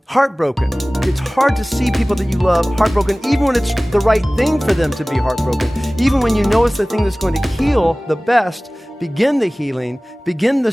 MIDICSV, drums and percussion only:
0, 0, Header, 1, 2, 480
1, 0, Start_track
1, 0, Tempo, 458015
1, 599, Time_signature, 4, 2, 24, 8
1, 11131, End_track
2, 0, Start_track
2, 0, Title_t, "Drums"
2, 599, Note_on_c, 9, 36, 115
2, 704, Note_off_c, 9, 36, 0
2, 754, Note_on_c, 9, 37, 57
2, 754, Note_on_c, 9, 42, 55
2, 839, Note_on_c, 9, 46, 110
2, 859, Note_off_c, 9, 37, 0
2, 859, Note_off_c, 9, 42, 0
2, 944, Note_off_c, 9, 46, 0
2, 994, Note_on_c, 9, 42, 66
2, 1079, Note_on_c, 9, 36, 118
2, 1080, Note_on_c, 9, 38, 119
2, 1099, Note_off_c, 9, 42, 0
2, 1184, Note_off_c, 9, 36, 0
2, 1184, Note_off_c, 9, 38, 0
2, 1235, Note_on_c, 9, 42, 53
2, 1320, Note_on_c, 9, 37, 72
2, 1320, Note_on_c, 9, 46, 109
2, 1339, Note_off_c, 9, 42, 0
2, 1425, Note_off_c, 9, 37, 0
2, 1425, Note_off_c, 9, 46, 0
2, 1475, Note_on_c, 9, 42, 65
2, 1559, Note_on_c, 9, 36, 119
2, 1580, Note_off_c, 9, 42, 0
2, 1664, Note_off_c, 9, 36, 0
2, 1715, Note_on_c, 9, 42, 37
2, 1800, Note_on_c, 9, 46, 116
2, 1800, Note_on_c, 9, 63, 61
2, 1820, Note_off_c, 9, 42, 0
2, 1905, Note_off_c, 9, 46, 0
2, 1905, Note_off_c, 9, 63, 0
2, 1955, Note_on_c, 9, 42, 67
2, 2039, Note_on_c, 9, 36, 124
2, 2040, Note_on_c, 9, 38, 122
2, 2059, Note_off_c, 9, 42, 0
2, 2144, Note_off_c, 9, 36, 0
2, 2145, Note_off_c, 9, 38, 0
2, 2195, Note_on_c, 9, 42, 38
2, 2195, Note_on_c, 9, 63, 60
2, 2280, Note_on_c, 9, 46, 112
2, 2299, Note_off_c, 9, 42, 0
2, 2299, Note_off_c, 9, 63, 0
2, 2384, Note_off_c, 9, 46, 0
2, 2435, Note_on_c, 9, 42, 69
2, 2435, Note_on_c, 9, 63, 62
2, 2519, Note_on_c, 9, 36, 126
2, 2539, Note_off_c, 9, 42, 0
2, 2539, Note_off_c, 9, 63, 0
2, 2624, Note_off_c, 9, 36, 0
2, 2675, Note_on_c, 9, 37, 57
2, 2675, Note_on_c, 9, 42, 51
2, 2759, Note_on_c, 9, 46, 108
2, 2780, Note_off_c, 9, 37, 0
2, 2780, Note_off_c, 9, 42, 0
2, 2864, Note_off_c, 9, 46, 0
2, 2914, Note_on_c, 9, 42, 63
2, 2914, Note_on_c, 9, 63, 77
2, 2999, Note_on_c, 9, 36, 124
2, 2999, Note_on_c, 9, 38, 127
2, 3019, Note_off_c, 9, 42, 0
2, 3019, Note_off_c, 9, 63, 0
2, 3103, Note_off_c, 9, 38, 0
2, 3104, Note_off_c, 9, 36, 0
2, 3153, Note_on_c, 9, 42, 52
2, 3238, Note_on_c, 9, 46, 108
2, 3258, Note_off_c, 9, 42, 0
2, 3343, Note_off_c, 9, 46, 0
2, 3393, Note_on_c, 9, 42, 63
2, 3479, Note_on_c, 9, 36, 119
2, 3498, Note_off_c, 9, 42, 0
2, 3584, Note_off_c, 9, 36, 0
2, 3634, Note_on_c, 9, 42, 35
2, 3719, Note_on_c, 9, 46, 114
2, 3739, Note_off_c, 9, 42, 0
2, 3824, Note_off_c, 9, 46, 0
2, 3873, Note_on_c, 9, 42, 65
2, 3958, Note_on_c, 9, 38, 127
2, 3959, Note_on_c, 9, 36, 127
2, 3978, Note_off_c, 9, 42, 0
2, 4063, Note_off_c, 9, 36, 0
2, 4063, Note_off_c, 9, 38, 0
2, 4113, Note_on_c, 9, 37, 61
2, 4113, Note_on_c, 9, 42, 36
2, 4198, Note_on_c, 9, 46, 106
2, 4218, Note_off_c, 9, 37, 0
2, 4218, Note_off_c, 9, 42, 0
2, 4303, Note_off_c, 9, 46, 0
2, 4353, Note_on_c, 9, 42, 67
2, 4438, Note_on_c, 9, 36, 127
2, 4458, Note_off_c, 9, 42, 0
2, 4543, Note_off_c, 9, 36, 0
2, 4593, Note_on_c, 9, 37, 55
2, 4593, Note_on_c, 9, 42, 51
2, 4679, Note_on_c, 9, 46, 103
2, 4698, Note_off_c, 9, 37, 0
2, 4698, Note_off_c, 9, 42, 0
2, 4784, Note_off_c, 9, 46, 0
2, 4833, Note_on_c, 9, 42, 64
2, 4918, Note_on_c, 9, 36, 126
2, 4918, Note_on_c, 9, 38, 126
2, 4938, Note_off_c, 9, 42, 0
2, 5023, Note_off_c, 9, 36, 0
2, 5023, Note_off_c, 9, 38, 0
2, 5074, Note_on_c, 9, 42, 52
2, 5159, Note_on_c, 9, 37, 70
2, 5159, Note_on_c, 9, 46, 102
2, 5178, Note_off_c, 9, 42, 0
2, 5264, Note_off_c, 9, 37, 0
2, 5264, Note_off_c, 9, 46, 0
2, 5314, Note_on_c, 9, 42, 63
2, 5399, Note_on_c, 9, 36, 125
2, 5419, Note_off_c, 9, 42, 0
2, 5503, Note_off_c, 9, 36, 0
2, 5554, Note_on_c, 9, 42, 36
2, 5639, Note_on_c, 9, 46, 109
2, 5639, Note_on_c, 9, 63, 64
2, 5659, Note_off_c, 9, 42, 0
2, 5743, Note_off_c, 9, 46, 0
2, 5743, Note_off_c, 9, 63, 0
2, 5794, Note_on_c, 9, 42, 64
2, 5878, Note_on_c, 9, 38, 127
2, 5879, Note_on_c, 9, 36, 127
2, 5898, Note_off_c, 9, 42, 0
2, 5983, Note_off_c, 9, 36, 0
2, 5983, Note_off_c, 9, 38, 0
2, 6033, Note_on_c, 9, 42, 36
2, 6033, Note_on_c, 9, 63, 62
2, 6118, Note_on_c, 9, 46, 105
2, 6138, Note_off_c, 9, 42, 0
2, 6138, Note_off_c, 9, 63, 0
2, 6223, Note_off_c, 9, 46, 0
2, 6273, Note_on_c, 9, 42, 66
2, 6273, Note_on_c, 9, 63, 61
2, 6359, Note_on_c, 9, 36, 127
2, 6378, Note_off_c, 9, 42, 0
2, 6378, Note_off_c, 9, 63, 0
2, 6464, Note_off_c, 9, 36, 0
2, 6512, Note_on_c, 9, 37, 53
2, 6512, Note_on_c, 9, 42, 52
2, 6598, Note_on_c, 9, 46, 99
2, 6617, Note_off_c, 9, 37, 0
2, 6617, Note_off_c, 9, 42, 0
2, 6703, Note_off_c, 9, 46, 0
2, 6752, Note_on_c, 9, 42, 64
2, 6752, Note_on_c, 9, 63, 83
2, 6837, Note_on_c, 9, 38, 126
2, 6839, Note_on_c, 9, 36, 126
2, 6857, Note_off_c, 9, 42, 0
2, 6857, Note_off_c, 9, 63, 0
2, 6942, Note_off_c, 9, 38, 0
2, 6944, Note_off_c, 9, 36, 0
2, 6993, Note_on_c, 9, 42, 53
2, 7078, Note_on_c, 9, 46, 98
2, 7098, Note_off_c, 9, 42, 0
2, 7182, Note_off_c, 9, 46, 0
2, 7233, Note_on_c, 9, 42, 65
2, 7319, Note_on_c, 9, 36, 123
2, 7338, Note_off_c, 9, 42, 0
2, 7423, Note_off_c, 9, 36, 0
2, 7473, Note_on_c, 9, 42, 36
2, 7557, Note_on_c, 9, 46, 109
2, 7577, Note_off_c, 9, 42, 0
2, 7662, Note_off_c, 9, 46, 0
2, 7713, Note_on_c, 9, 42, 67
2, 7798, Note_on_c, 9, 38, 127
2, 7799, Note_on_c, 9, 36, 127
2, 7817, Note_off_c, 9, 42, 0
2, 7903, Note_off_c, 9, 36, 0
2, 7903, Note_off_c, 9, 38, 0
2, 7953, Note_on_c, 9, 37, 58
2, 7953, Note_on_c, 9, 42, 35
2, 8039, Note_on_c, 9, 36, 119
2, 8058, Note_off_c, 9, 37, 0
2, 8058, Note_off_c, 9, 42, 0
2, 8143, Note_off_c, 9, 36, 0
2, 11131, End_track
0, 0, End_of_file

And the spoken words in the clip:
heartbroken. It's hard to see people that you love heartbroken, even when it's the right thing for them to be heartbroken. Even when you know it's the thing that's going to heal the best, begin the healing, begin the